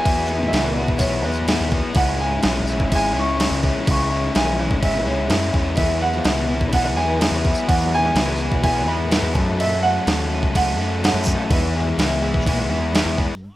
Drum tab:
CC |x---x---x---x---|x---x---x---x---|x---x---x---x---|x---x---x---x---|
SD |---oo-----o-o---|----o-----o-o---|---oo-----o-o---|---oo-----o-o---|
BD |o------oo-----o-|o------oo-----o-|o------oo-----o-|o------oo-----o-|

CC |x---x---x---x---|x---x---x---x---|x---x---x---x---|
SD |---oo-------o---|----o-----o-o---|----o-----o-o---|
BD |o------oo-----o-|-------oo-----o-|o------oo-----o-|